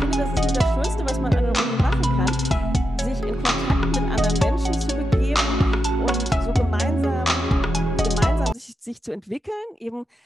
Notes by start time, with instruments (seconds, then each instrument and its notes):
Already playing: 808-style bass E1, ambient pad E3 C#4 F#4 G#4, synth pluck C#4 G#4 C#5 E5 F#5 G#5
0.02 cross-stick
0.13 synth pluck G#5, closed hi-hat
0.25 808-style bass D#1
0.37 808-style bass E1, synth pluck D#5 F#5, closed hi-hat
0.43 closed hi-hat
0.49 closed hi-hat
0.55 closed hi-hat
0.60 808-style bass A1, ambient pad C3 A3 C4, synth pluck E5 B5, kick, closed hi-hat
0.84 synth pluck A5, closed hi-hat
1.08 synth pluck C5, closed hi-hat
1.32 808-style bass A1, synth pluck B4, kick
1.56 clap, closed hi-hat
1.79 808-style bass A1, synth pluck C4, kick
1.92 cross-stick
2.03 synth pluck B5, closed hi-hat
2.27 synth pluck A5, cross-stick, closed hi-hat
2.33 closed hi-hat
2.39 closed hi-hat
2.45 closed hi-hat
2.51 808-style bass E1, ambient pad E3 C#4 F#4 G#4, synth pluck E5 G#5, kick, closed hi-hat
2.75 808-style bass E1, synth pluck F#5, kick, closed hi-hat
2.99 synth pluck C#5, closed hi-hat
3.23 synth pluck G#4
3.46 clap, closed hi-hat
3.70 808-style bass E1, synth pluck C#4, kick
3.83 cross-stick
3.94 synth pluck G#5, closed hi-hat
4.17 808-style bass E1, synth pluck D#5 F#5, closed hi-hat
4.24 closed hi-hat
4.30 closed hi-hat
4.36 closed hi-hat
4.41 808-style bass A1, ambient pad A3 F#4, synth pluck C#5 A5, kick, closed hi-hat
4.65 synth pluck F#5, closed hi-hat
4.73 closed hi-hat
4.81 closed hi-hat
4.89 synth pluck C#5, closed hi-hat
5.12 808-style bass A1, synth pluck A4, kick
5.37 clap, closed hi-hat
5.60 808-style bass A1, synth pluck C#4, kick
5.73 cross-stick
5.84 synth pluck A5, closed hi-hat
6.08 synth pluck C#5 F#5, cross-stick, closed hi-hat
6.14 closed hi-hat
6.20 closed hi-hat
6.26 closed hi-hat
6.32 808-style bass E1, ambient pad E3 F#4 G#4, synth texture G#3 F#4 C#5, synth pluck E5 G#5, kick, closed hi-hat
6.56 808-style bass E2, synth pluck F#5, kick, closed hi-hat
6.80 synth pluck C#5, closed hi-hat
7.04 synth pluck G#4
7.27 clap, closed hi-hat
7.51 808-style bass E1, synth pluck C#4, kick
7.64 cross-stick
7.75 synth pluck G#5, closed hi-hat
7.87 808-style bass D#1
7.99 808-style bass E1, synth pluck D#5 F#5, closed hi-hat
8.05 closed hi-hat
8.11 closed hi-hat
8.16 closed hi-hat
8.22 808-style bass A1, synth texture A3 C4 B4, synth pluck E5 B5, kick, closed hi-hat
8.46 synth pluck A5, closed hi-hat